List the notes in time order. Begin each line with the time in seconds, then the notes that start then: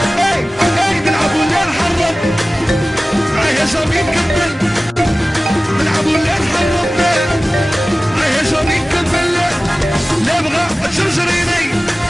Already playing: A#2 D4 E4 A#4 C5 D5
0.16 G2
0.39 D5
0.61 F5 G5
0.85 G3
1.07 C5 G5
1.23 G5
1.31 D3 A#4
1.39 G5
1.54 F5
1.77 G4
2.00 F3 E5
2.16 D5
2.23 C5
2.46 A4
2.69 F4 C5
2.92 C3
3.15 G4
3.38 A4 E5
3.60 C4
3.84 F4
3.96 F5
4.07 G3 E4 E5
4.30 D5
4.53 C5
4.76 A#2
4.99 F5
5.23 D4
5.45 A#4 G5
5.69 G2
5.91 D5
6.14 E5
6.37 G3
6.60 C5 D5
6.84 D3 A#4 C5
6.99 C5
7.15 C5
7.29 G4 E5
7.52 F3 D5
7.77 C5
7.98 A4
8.21 F4
8.44 C3
8.67 G4 G5
8.90 A4
9.14 C4 E5
9.37 F4
9.60 G3 E4
9.83 D5
10.06 C5